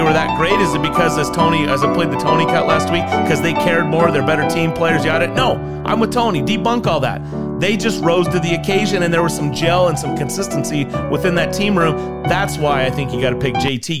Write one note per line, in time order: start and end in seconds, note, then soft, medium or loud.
0.06 0.48 B1 medium
0.06 0.16 G5 loud
0.17 0.27 B5 medium
0.29 0.38 A5 loud
0.40 0.50 C#6 medium
0.50 0.92 F#3 medium
0.50 0.92 B3 medium
0.50 0.92 D4 medium
0.50 0.71 D5 medium
0.50 0.72 B5 loud
0.73 0.83 C#6 medium
0.84 0.95 E6 medium
0.95 1.36 F#3 soft
0.95 1.36 B3 soft
0.95 1.37 D4 medium
0.95 1.37 F#5 medium
0.95 1.39 D6 loud
1.39 1.82 G2 medium
1.39 1.70 D5 medium
1.39 1.71 B5 loud
1.71 1.82 D6 medium
1.82 2.23 F#3 medium
1.82 2.23 B3 medium
1.82 2.24 D4 medium
1.82 2.14 E5 medium
1.82 2.16 C#6 loud
2.15 2.27 A5 medium
2.27 2.66 F#3 medium
2.27 2.66 B3 medium
2.27 2.66 D4 medium
2.27 2.47 D5 medium
2.27 2.49 B5 loud
2.48 2.59 F#5 loud
2.59 2.69 E5 medium
2.70 3.13 F#2 medium
2.70 2.80 D5 loud
2.79 2.91 F#5 medium
2.89 3.01 E5 medium
3.00 3.12 G5 medium
3.12 3.54 F#3 medium
3.12 3.54 A3 medium
3.12 3.55 D4 medium
3.12 3.55 A4 medium
3.12 3.57 F#5 loud
3.55 3.97 F#3 soft
3.55 3.97 A3 soft
3.55 3.97 D4 medium
3.55 3.97 D5 medium
3.55 4.00 A5 loud
4.00 4.42 G2 medium
4.00 4.20 G4 medium
4.00 4.21 E5 loud
4.21 4.32 G5 medium
4.31 4.43 F#5 medium
4.42 4.85 E3 medium
4.42 4.86 B3 medium
4.42 4.85 E4 medium
4.42 4.75 B4 medium
4.42 4.77 G5 medium
4.76 4.89 E5 medium
4.88 5.36 A2 medium
4.88 5.33 G3 soft
4.88 5.34 A3 soft
4.88 5.34 C#4 soft
4.88 5.01 F#5 medium
5.00 5.13 D5 medium
5.12 5.36 G4 medium
5.12 5.37 E5 medium
5.36 5.84 D2 medium
5.36 7.75 F#4 medium
5.36 7.79 D5 medium
5.85 6.31 F#3 soft
5.85 6.32 A3 soft
5.85 6.32 D4 soft
6.35 6.81 F#3 soft
6.35 6.81 A3 soft
6.35 6.81 D4 soft
6.85 7.31 D2 medium
7.32 7.75 F#3 soft
7.32 7.76 A3 soft
7.32 7.76 D4 soft
7.80 8.23 F#3 soft
7.80 8.23 A3 soft
7.80 8.24 D4 soft
8.03 8.27 F#5 medium
8.26 8.71 D2 soft
8.26 8.38 D5 medium
8.36 8.49 F#5 medium
8.49 8.72 E5 medium
8.71 9.14 F#3 soft
8.71 9.14 A3 soft
8.71 9.14 D4 soft
8.71 9.17 F#5 medium
9.18 9.58 F#3 soft
9.18 9.58 A3 soft
9.18 9.58 D4 soft
9.18 9.62 A5 medium
9.62 10.05 C#2 soft
9.62 9.72 E5 medium
9.71 9.83 G5 medium
9.83 9.94 F#5 medium
9.94 10.05 G5 medium
10.05 10.48 F#3 soft
10.05 10.48 A#3 soft
10.05 10.48 E4 soft
10.05 10.40 F#5 medium
10.39 10.51 D5 medium
10.51 10.91 F#3 soft
10.51 10.91 A#3 soft
10.51 10.91 E4 soft
10.51 10.94 E5 medium
10.94 11.35 D2 medium
10.94 11.04 D5 medium
11.03 11.14 C#5 medium
11.14 11.25 B4 medium
11.24 11.36 D5 medium
11.35 11.77 F#3 soft
11.35 11.78 B3 soft
11.35 11.78 F#4 soft
11.35 11.81 C#5 medium
11.81 12.21 F#3 soft
11.81 12.22 B3 soft
11.81 12.22 F#4 soft
11.81 12.25 D5 medium
12.24 12.67 D2 medium
12.24 13.12 F#5 medium
12.69 13.09 F#3 soft
12.69 13.09 B3 soft
12.69 13.09 F#4 soft
13.13 13.52 F#3 soft
13.13 13.52 B3 soft
13.13 13.52 F#4 soft
13.55 13.68 E2 medium
13.55 13.66 G5 loud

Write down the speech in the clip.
were that great? Is it because as Tony, as I played the Tony cut last week, because they cared more, they're better team players, you got it? No, I'm with Tony. Debunk all that. They just rose to the occasion and there was some gel and some consistency within that team room. That's why I think you got to pick JT.